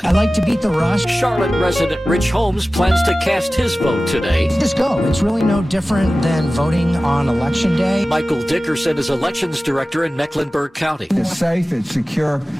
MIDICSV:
0, 0, Header, 1, 5, 480
1, 0, Start_track
1, 0, Tempo, 346620
1, 144, Time_signature, 4, 2, 24, 8
1, 4944, Tempo, 368550
1, 5904, Tempo, 401875
1, 6864, Tempo, 455927
1, 7824, Tempo, 493016
1, 13202, End_track
2, 0, Start_track
2, 0, Title_t, "Alto saxophone"
2, 0, Program_c, 0, 65
2, 200, Note_on_c, 0, 75, 84
2, 669, Note_on_c, 0, 72, 84
2, 690, Note_off_c, 0, 75, 0
2, 977, Note_on_c, 0, 70, 94
2, 997, Note_off_c, 0, 72, 0
2, 1452, Note_on_c, 0, 65, 83
2, 1472, Note_off_c, 0, 70, 0
2, 1936, Note_on_c, 0, 67, 78
2, 1957, Note_off_c, 0, 65, 0
2, 2083, Note_off_c, 0, 67, 0
2, 2107, Note_on_c, 0, 70, 82
2, 2375, Note_off_c, 0, 70, 0
2, 2429, Note_on_c, 0, 73, 87
2, 2600, Note_on_c, 0, 72, 75
2, 2620, Note_off_c, 0, 73, 0
2, 3359, Note_off_c, 0, 72, 0
2, 4029, Note_on_c, 0, 77, 97
2, 4450, Note_off_c, 0, 77, 0
2, 4513, Note_on_c, 0, 73, 83
2, 4837, Note_on_c, 0, 72, 90
2, 4857, Note_off_c, 0, 73, 0
2, 5016, Note_on_c, 0, 70, 81
2, 5036, Note_off_c, 0, 72, 0
2, 5766, Note_off_c, 0, 70, 0
2, 5779, Note_on_c, 0, 72, 85
2, 5917, Note_off_c, 0, 72, 0
2, 5959, Note_on_c, 0, 73, 81
2, 7309, Note_off_c, 0, 73, 0
2, 7865, Note_on_c, 0, 70, 75
2, 12421, Note_off_c, 0, 70, 0
2, 13202, End_track
3, 0, Start_track
3, 0, Title_t, "Grand piano"
3, 0, Program_c, 1, 0
3, 1895, Note_on_c, 1, 60, 64
3, 1896, Note_on_c, 1, 67, 71
3, 1899, Note_on_c, 1, 68, 80
3, 1901, Note_on_c, 1, 65, 68
3, 2507, Note_off_c, 1, 60, 0
3, 2508, Note_off_c, 1, 67, 0
3, 2509, Note_off_c, 1, 68, 0
3, 2510, Note_off_c, 1, 65, 0
3, 2854, Note_on_c, 1, 68, 68
3, 2857, Note_on_c, 1, 60, 61
3, 2858, Note_on_c, 1, 55, 66
3, 2864, Note_on_c, 1, 65, 64
3, 3003, Note_off_c, 1, 68, 0
3, 3005, Note_off_c, 1, 60, 0
3, 3006, Note_off_c, 1, 55, 0
3, 3008, Note_off_c, 1, 65, 0
3, 3814, Note_on_c, 1, 58, 59
3, 3816, Note_on_c, 1, 63, 59
3, 3818, Note_on_c, 1, 53, 64
3, 3824, Note_on_c, 1, 67, 69
3, 3962, Note_off_c, 1, 58, 0
3, 3963, Note_off_c, 1, 63, 0
3, 3964, Note_off_c, 1, 53, 0
3, 3967, Note_off_c, 1, 67, 0
3, 5243, Note_on_c, 1, 61, 57
3, 5244, Note_on_c, 1, 51, 63
3, 5249, Note_on_c, 1, 56, 60
3, 5253, Note_on_c, 1, 65, 76
3, 5866, Note_off_c, 1, 61, 0
3, 5867, Note_off_c, 1, 51, 0
3, 5869, Note_off_c, 1, 56, 0
3, 5871, Note_off_c, 1, 65, 0
3, 6692, Note_on_c, 1, 51, 65
3, 6695, Note_on_c, 1, 61, 57
3, 6696, Note_on_c, 1, 56, 62
3, 6698, Note_on_c, 1, 65, 78
3, 6848, Note_off_c, 1, 51, 0
3, 6850, Note_off_c, 1, 61, 0
3, 6851, Note_off_c, 1, 56, 0
3, 6852, Note_off_c, 1, 65, 0
3, 7167, Note_on_c, 1, 56, 61
3, 7170, Note_on_c, 1, 61, 67
3, 7174, Note_on_c, 1, 51, 69
3, 7175, Note_on_c, 1, 65, 78
3, 7313, Note_off_c, 1, 56, 0
3, 7314, Note_off_c, 1, 61, 0
3, 7316, Note_off_c, 1, 51, 0
3, 7317, Note_off_c, 1, 65, 0
3, 7712, Note_on_c, 1, 39, 68
3, 7767, Note_on_c, 1, 51, 58
3, 7820, Note_on_c, 1, 53, 57
3, 7867, Note_on_c, 1, 60, 62
3, 7916, Note_on_c, 1, 61, 56
3, 7970, Note_on_c, 1, 67, 69
3, 12399, Note_off_c, 1, 39, 0
3, 12451, Note_off_c, 1, 51, 0
3, 12499, Note_off_c, 1, 53, 0
3, 12546, Note_off_c, 1, 60, 0
3, 12595, Note_off_c, 1, 61, 0
3, 12649, Note_off_c, 1, 67, 0
3, 13202, End_track
4, 0, Start_track
4, 0, Title_t, "Upright bass"
4, 0, Program_c, 2, 32
4, 147, Note_on_c, 2, 39, 82
4, 881, Note_off_c, 2, 39, 0
4, 1104, Note_on_c, 2, 34, 77
4, 2014, Note_off_c, 2, 34, 0
4, 2065, Note_on_c, 2, 31, 81
4, 2973, Note_off_c, 2, 31, 0
4, 3021, Note_on_c, 2, 34, 78
4, 3464, Note_off_c, 2, 34, 0
4, 3501, Note_on_c, 2, 38, 81
4, 3944, Note_off_c, 2, 38, 0
4, 3970, Note_on_c, 2, 39, 87
4, 4893, Note_off_c, 2, 39, 0
4, 4941, Note_on_c, 2, 41, 82
4, 5676, Note_off_c, 2, 41, 0
4, 5888, Note_on_c, 2, 39, 82
4, 6633, Note_off_c, 2, 39, 0
4, 6859, Note_on_c, 2, 41, 84
4, 7292, Note_off_c, 2, 41, 0
4, 7326, Note_on_c, 2, 41, 75
4, 7789, Note_off_c, 2, 41, 0
4, 7831, Note_on_c, 2, 39, 90
4, 12471, Note_off_c, 2, 39, 0
4, 13202, End_track
5, 0, Start_track
5, 0, Title_t, "Muted upright bass strokes"
5, 948, Note_on_c, 9, 29, 38
5, 1086, Note_off_c, 9, 29, 0
5, 5721, Note_on_c, 9, 29, 39
5, 5851, Note_off_c, 9, 29, 0
5, 6684, Note_on_c, 9, 29, 37
5, 6803, Note_off_c, 9, 29, 0
5, 13202, End_track
0, 0, End_of_file